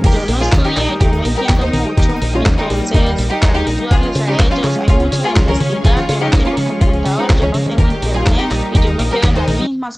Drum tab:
CC |x---------------|----------------|----------------|----------------|
HH |xxoxxxoxxxoxxxo-|xxoxxxoxxxoxxxox|xxoxxxo-xxo-xxox|xxoxxxoxxxoxxxox|
CP |----x-x-----x---|----x-------x---|----x-x-----x---|----x-------x---|
SD |----o-------o---|----o-------o---|----o-------o---|-o--o-------o---|
T1 |-------------oo-|-o--------------|-------------oo-|-o-----------o-o|
BD |o---o---o---o---|o---o---o---o---|o---o---o---o---|o---o---o---o---|

CC |----------------|
HH |xxo-xxoxxxoxxxox|
CP |----x-x-----x---|
SD |----o-------o---|
T1 |-------------oo-|
BD |o---o---o---o---|